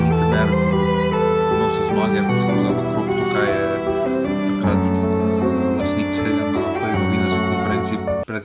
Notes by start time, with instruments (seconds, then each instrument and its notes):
Already playing: grand piano E2, cello G4, violin G5
0.10 cello A4, violin A5
0.31 grand piano G3, cello B4, violin B5
0.52 cello C5, violin C6
0.71 grand piano G4, cello B4, violin B5
1.11 cello A4, grand piano B4, violin A5
1.51 grand piano G4
1.89 grand piano G3, cello G4, violin G5
2.28 grand piano B2, cello F#4, violin F#5
2.48 cello D4, violin D5
2.69 grand piano G3, cello E4, violin E5
3.08 cello F#4, grand piano G4, violin F#5
3.47 cello E4, grand piano B4, violin E5
3.87 grand piano G4
4.05 cello C4, violin C5
4.24 grand piano G3, cello D4, violin D5
4.63 grand piano F#2, cello A3, violin A4
5.03 grand piano A3
5.41 cello C4, grand piano F#4, violin C5
5.79 cello D4, violin D5, grand piano D5
6.18 grand piano A4
6.55 cello E4, grand piano F#4, violin E5
6.74 cello G4, violin G5
6.93 grand piano F#2, cello F#4, violin F#5
7.31 grand piano A3
7.69 grand piano F#4
8.07 grand piano D5